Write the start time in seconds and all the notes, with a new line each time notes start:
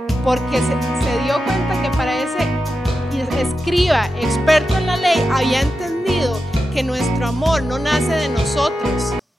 Already playing: A#3
0.08 B1 F#3 B3 D#4, kick, closed hi-hat, cabasa
0.36 cabasa
0.54 D#2 B3 D#4 F#4 B4, closed hi-hat, cabasa
0.82 closed hi-hat, cabasa
1.01 B1, kick, cross-stick, closed hi-hat, cabasa
1.05 C#4
1.28 cabasa
1.46 A#1 B3 D#4 F#4 B4, closed hi-hat, cabasa
1.72 B3 D#4 F#4 B4, closed hi-hat, cabasa
1.92 kick, closed hi-hat, cabasa
1.97 D#4
2.19 cabasa
2.39 G#1 B3 D#4 F#4 B4, closed hi-hat, cabasa
2.66 closed hi-hat, cabasa
2.70 B3
2.85 F#1, kick, cross-stick, closed hi-hat, cabasa
3.11 cabasa
3.30 E1 B3 D#4 F#4 B4, closed hi-hat, cabasa
3.34 B3
3.58 closed hi-hat, cabasa
3.76 F#1 C#3 A#3 F#4, kick, closed hi-hat, cabasa
4.03 cabasa
4.22 C#2 A#3 C#4 F#4 A#4, closed hi-hat, cabasa
4.49 closed hi-hat, cabasa
4.68 A#1, kick, cross-stick, closed hi-hat, cabasa
4.95 cabasa
5.14 G#1 A#3 C#4 F#4 A#4, closed hi-hat, cabasa
5.41 A#3 C#4 F#4 A#4, closed hi-hat, cabasa
5.61 kick, closed hi-hat, cabasa
5.87 cabasa
6.06 F#1 A#3 C#4 F#4 A#4, closed hi-hat, cabasa
6.34 closed hi-hat, cabasa
6.53 C#2, kick, cross-stick, closed hi-hat, cabasa
6.79 cabasa
6.99 A#1 A#3 C#4 F#4 A#4, closed hi-hat, cabasa
7.26 closed hi-hat, cabasa
7.45 B1 D#3 B3 G#4, kick, closed hi-hat, cabasa
7.91 D#2 B3 D#4 F#4 B4, closed hi-hat
8.19 closed hi-hat
8.37 C#2, kick, cross-stick, closed hi-hat
8.83 B1 B3 D#4 F#4 B4, closed hi-hat
9.11 B3 D#4 F#4 B4, closed hi-hat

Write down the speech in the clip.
porque se, se dio cuenta que para ese escriba, experto en la ley, había entendido que nuestro amor no nace de nosotros